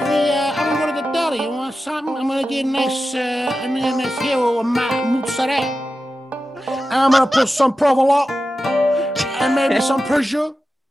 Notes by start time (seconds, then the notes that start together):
Already playing: C3 F4 A#4 C5
0.00 G3 C4
0.05 G4
0.48 A#5 C6
0.53 F4 F5 G5
0.60 C5 D5
0.66 A#4
0.70 D4 G4
0.75 F4
1.05 C4
1.39 D4
2.07 C4
2.44 A#3
2.77 C4
3.47 D4 G4
3.83 C4
4.04 A#4
4.18 D4 C5
4.75 A#4
4.89 C4 C5
5.23 A#3
5.28 A#4
5.58 C3 C4
5.62 C5
6.32 D4
6.68 C4
7.08 D4
7.89 C4
8.28 A#3 F4
8.58 A#4
8.63 G3 C4 G4
9.16 G4 A#4
9.40 D4 F4
9.79 C4
9.98 G4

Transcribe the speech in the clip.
the uh, I'm gonna go to the deli. You want something? I'm gonna get a nice uh, I'm gonna get a nice hero of my mozzarella. And I'm gonna put some provolone and maybe some prosciutto."